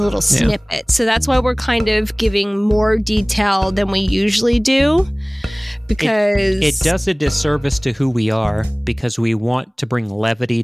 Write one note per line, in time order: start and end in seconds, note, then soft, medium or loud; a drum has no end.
0.00 0.86 G#1 medium
0.00 cross-stick loud
0.44 kick medium
0.44 closed hi-hat medium
0.89 kick loud
1.16 1.33 D#2 loud
1.34 1.76 C#2 loud
1.34 kick medium
1.34 closed hi-hat medium
1.80 2.22 A#1 medium
1.80 kick loud
1.80 cross-stick loud
2.25 kick medium
2.25 closed hi-hat medium
2.71 3.13 A#1 loud
2.71 kick loud
3.17 3.41 A#1 loud
3.17 kick loud
3.17 closed hi-hat medium
3.62 4.49 G#1 medium
3.62 kick loud
3.62 cross-stick loud
4.08 kick loud
4.08 closed hi-hat medium
4.53 kick loud
4.80 4.97 D#2 loud
4.98 5.40 C#2 medium
4.98 kick medium
4.98 closed hi-hat medium
5.44 5.86 A#1 medium
5.44 kick loud
5.44 cross-stick loud
5.89 kick medium
5.89 closed hi-hat medium
6.35 6.77 A#1 loud
6.35 kick loud
6.81 7.05 A#1 medium
6.81 kick loud
6.81 cross-stick medium
6.81 closed hi-hat medium
7.27 8.13 G#1 loud
7.27 kick loud
7.27 cross-stick loud
7.72 kick medium
7.72 closed hi-hat medium
8.44 8.61 D#2 loud
8.64 9.01 C#2 medium
8.64 closed hi-hat medium